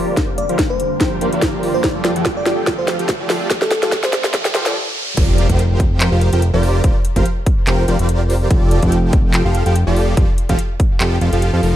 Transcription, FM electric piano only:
0, 0, Header, 1, 2, 480
1, 0, Start_track
1, 0, Key_signature, -1, "major"
1, 0, Tempo, 416667
1, 198, Time_signature, 4, 2, 24, 8
1, 13543, End_track
2, 0, Start_track
2, 0, Title_t, "FM electric piano"
2, 0, Program_c, 0, 5
2, 437, Note_on_c, 0, 74, 88
2, 653, Note_off_c, 0, 74, 0
2, 807, Note_on_c, 0, 72, 88
2, 1288, Note_off_c, 0, 72, 0
2, 2009, Note_on_c, 0, 72, 92
2, 2171, Note_off_c, 0, 72, 0
2, 2730, Note_on_c, 0, 74, 90
2, 2940, Note_off_c, 0, 74, 0
2, 3208, Note_on_c, 0, 72, 87
2, 3418, Note_off_c, 0, 72, 0
2, 4168, Note_on_c, 0, 69, 91
2, 4379, Note_off_c, 0, 69, 0
2, 4407, Note_on_c, 0, 69, 87
2, 4622, Note_off_c, 0, 69, 0
2, 4651, Note_on_c, 0, 72, 98
2, 5000, Note_off_c, 0, 72, 0
2, 13543, End_track
0, 0, End_of_file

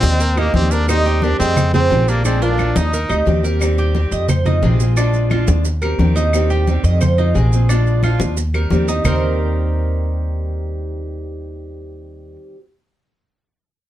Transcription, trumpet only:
0, 0, Header, 1, 2, 480
1, 0, Start_track
1, 0, Key_signature, -3, "major"
1, 0, Tempo, 340522
1, 1249, Time_signature, 4, 2, 24, 8
1, 19589, End_track
2, 0, Start_track
2, 0, Title_t, "Trumpet"
2, 0, Program_c, 0, 56
2, 0, Note_on_c, 0, 60, 119
2, 542, Note_on_c, 0, 58, 95
2, 564, Note_off_c, 0, 60, 0
2, 763, Note_off_c, 0, 58, 0
2, 772, Note_on_c, 0, 60, 105
2, 1004, Note_on_c, 0, 62, 101
2, 1025, Note_off_c, 0, 60, 0
2, 1240, Note_off_c, 0, 62, 0
2, 1249, Note_on_c, 0, 63, 100
2, 1741, Note_on_c, 0, 62, 97
2, 1762, Note_off_c, 0, 63, 0
2, 1956, Note_off_c, 0, 62, 0
2, 1965, Note_on_c, 0, 60, 100
2, 2414, Note_off_c, 0, 60, 0
2, 2451, Note_on_c, 0, 60, 104
2, 2937, Note_on_c, 0, 58, 94
2, 2958, Note_off_c, 0, 60, 0
2, 3168, Note_off_c, 0, 58, 0
2, 3177, Note_on_c, 0, 60, 89
2, 3419, Note_on_c, 0, 62, 102
2, 3440, Note_off_c, 0, 60, 0
2, 3885, Note_on_c, 0, 63, 90
2, 3906, Note_off_c, 0, 62, 0
2, 4609, Note_off_c, 0, 63, 0
2, 19589, End_track
0, 0, End_of_file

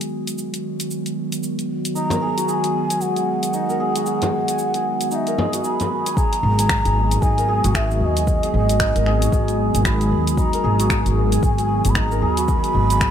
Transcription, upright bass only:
0, 0, Header, 1, 2, 480
1, 0, Start_track
1, 0, Key_signature, 5, "minor"
1, 0, Tempo, 526316
1, 1786, Time_signature, 4, 2, 24, 8
1, 11954, End_track
2, 0, Start_track
2, 0, Title_t, "Upright bass"
2, 0, Program_c, 0, 32
2, 5864, Note_on_c, 0, 32, 99
2, 6208, Note_off_c, 0, 32, 0
2, 6249, Note_on_c, 0, 32, 101
2, 6558, Note_off_c, 0, 32, 0
2, 6971, Note_on_c, 0, 32, 100
2, 7279, Note_off_c, 0, 32, 0
2, 7305, Note_on_c, 0, 39, 81
2, 7649, Note_off_c, 0, 39, 0
2, 7786, Note_on_c, 0, 32, 101
2, 8129, Note_off_c, 0, 32, 0
2, 8168, Note_on_c, 0, 32, 105
2, 8478, Note_off_c, 0, 32, 0
2, 8505, Note_on_c, 0, 32, 75
2, 8848, Note_off_c, 0, 32, 0
2, 8889, Note_on_c, 0, 32, 102
2, 9198, Note_off_c, 0, 32, 0
2, 9225, Note_on_c, 0, 39, 87
2, 9569, Note_off_c, 0, 39, 0
2, 9707, Note_on_c, 0, 32, 96
2, 10049, Note_off_c, 0, 32, 0
2, 10088, Note_on_c, 0, 32, 100
2, 10397, Note_off_c, 0, 32, 0
2, 10810, Note_on_c, 0, 32, 106
2, 11119, Note_off_c, 0, 32, 0
2, 11145, Note_on_c, 0, 39, 85
2, 11488, Note_off_c, 0, 39, 0
2, 11624, Note_on_c, 0, 32, 101
2, 11954, Note_off_c, 0, 32, 0
2, 11954, End_track
0, 0, End_of_file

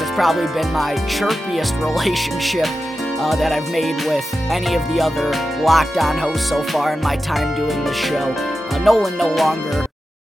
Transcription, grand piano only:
0, 0, Header, 1, 2, 480
1, 0, Start_track
1, 0, Tempo, 674157
1, 1406, Time_signature, 4, 2, 24, 8
1, 7019, End_track
2, 0, Start_track
2, 0, Title_t, "Grand piano"
2, 0, Program_c, 0, 0
2, 0, Control_c, 0, 64, 127
2, 0, Note_on_c, 0, 55, 54
2, 0, Note_on_c, 0, 57, 51
2, 0, Note_on_c, 0, 65, 67
2, 0, Note_on_c, 0, 69, 83
2, 0, Note_on_c, 0, 72, 84
2, 0, Note_on_c, 0, 74, 84
2, 0, Note_on_c, 0, 77, 107
2, 185, Note_off_c, 0, 72, 0
2, 191, Note_off_c, 0, 65, 0
2, 196, Note_on_c, 0, 72, 80
2, 213, Note_on_c, 0, 64, 62
2, 685, Note_off_c, 0, 55, 0
2, 685, Note_on_c, 0, 55, 51
2, 688, Note_off_c, 0, 57, 0
2, 688, Note_on_c, 0, 57, 44
2, 690, Note_on_c, 0, 65, 55
2, 901, Note_off_c, 0, 55, 0
2, 903, Note_off_c, 0, 57, 0
2, 904, Note_off_c, 0, 65, 0
2, 1133, Note_off_c, 0, 72, 0
2, 1141, Note_off_c, 0, 64, 0
2, 1164, Note_on_c, 0, 58, 53
2, 1167, Note_on_c, 0, 61, 50
2, 1173, Note_on_c, 0, 65, 61
2, 1174, Control_c, 0, 64, 0
2, 1176, Note_off_c, 0, 74, 0
2, 1177, Note_off_c, 0, 77, 0
2, 1178, Note_off_c, 0, 69, 0
2, 1291, Control_c, 0, 64, 127
2, 1484, Note_off_c, 0, 58, 0
2, 1486, Note_off_c, 0, 61, 0
2, 1489, Note_off_c, 0, 65, 0
2, 2119, Note_on_c, 0, 58, 49
2, 2123, Note_on_c, 0, 61, 45
2, 2126, Note_on_c, 0, 65, 51
2, 2338, Note_off_c, 0, 58, 0
2, 2340, Note_off_c, 0, 61, 0
2, 2342, Note_off_c, 0, 65, 0
2, 3316, Note_on_c, 0, 77, 101
2, 3321, Note_on_c, 0, 58, 56
2, 3325, Note_on_c, 0, 61, 54
2, 3330, Note_on_c, 0, 65, 65
2, 3330, Note_on_c, 0, 70, 86
2, 3643, Note_off_c, 0, 58, 0
2, 3645, Note_off_c, 0, 61, 0
2, 3647, Note_off_c, 0, 65, 0
2, 3655, Note_off_c, 0, 77, 0
2, 3663, Note_off_c, 0, 70, 0
2, 3676, Note_on_c, 0, 73, 83
2, 3691, Note_on_c, 0, 65, 65
2, 3792, Note_off_c, 0, 73, 0
2, 3793, Note_on_c, 0, 77, 96
2, 3800, Note_off_c, 0, 65, 0
2, 3809, Note_on_c, 0, 70, 73
2, 4259, Note_off_c, 0, 70, 0
2, 4278, Note_on_c, 0, 73, 76
2, 4292, Note_on_c, 0, 65, 62
2, 4294, Note_off_c, 0, 77, 0
2, 4516, Note_off_c, 0, 65, 0
2, 4523, Note_on_c, 0, 58, 49
2, 4525, Note_on_c, 0, 61, 44
2, 4527, Note_on_c, 0, 65, 53
2, 4733, Note_off_c, 0, 73, 0
2, 4740, Note_off_c, 0, 58, 0
2, 4741, Note_off_c, 0, 61, 0
2, 4742, Note_off_c, 0, 65, 0
2, 5239, Note_on_c, 0, 77, 107
2, 5248, Note_on_c, 0, 69, 79
2, 5254, Control_c, 0, 64, 0
2, 5367, Control_c, 0, 64, 127
2, 5482, Note_on_c, 0, 55, 55
2, 5486, Note_on_c, 0, 57, 50
2, 5490, Note_on_c, 0, 65, 60
2, 5581, Note_off_c, 0, 69, 0
2, 5595, Note_on_c, 0, 74, 94
2, 5598, Note_off_c, 0, 65, 0
2, 5609, Note_on_c, 0, 65, 72
2, 5613, Note_off_c, 0, 77, 0
2, 5715, Note_on_c, 0, 72, 86
2, 5717, Note_off_c, 0, 65, 0
2, 5724, Note_off_c, 0, 74, 0
2, 5728, Note_on_c, 0, 65, 69
2, 5942, Note_off_c, 0, 72, 0
2, 5949, Note_off_c, 0, 65, 0
2, 5952, Note_on_c, 0, 72, 90
2, 5968, Note_on_c, 0, 64, 61
2, 6174, Note_off_c, 0, 55, 0
2, 6177, Note_off_c, 0, 57, 0
2, 6677, Note_on_c, 0, 55, 48
2, 6681, Note_on_c, 0, 57, 44
2, 6684, Note_on_c, 0, 65, 50
2, 6890, Note_off_c, 0, 72, 0
2, 6896, Note_off_c, 0, 55, 0
2, 6897, Note_off_c, 0, 64, 0
2, 6898, Note_off_c, 0, 57, 0
2, 6900, Note_off_c, 0, 65, 0
2, 7019, End_track
0, 0, End_of_file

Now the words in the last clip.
That's probably been my chirpiest relationship uh, that I've made with any of the other Locked On hosts so far in my time doing this show. Uh, Nolan no longer